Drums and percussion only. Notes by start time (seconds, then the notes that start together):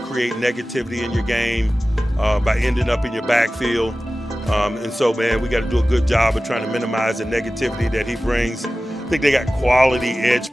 0.14 shaker
0.31 cross-stick, shaker
0.97 shaker
1.14 kick, shaker
1.80 shaker
1.98 cross-stick, shaker
2.64 shaker
2.81 kick, shaker
3.47 shaker
3.64 cross-stick, shaker
4.30 shaker
4.48 kick, shaker
5.14 shaker
5.31 cross-stick, shaker
5.97 shaker
6.14 kick, shaker
6.80 shaker
6.98 cross-stick, shaker
7.64 shaker
7.81 kick, shaker
8.47 shaker
8.64 cross-stick, shaker
9.30 shaker
9.47 kick, shaker
10.14 shaker
10.31 cross-stick, shaker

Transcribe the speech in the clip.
create negativity in your game uh, by ending up in your backfield. Um, and so, man, we got to do a good job of trying to minimize the negativity that he brings. I think they got quality edge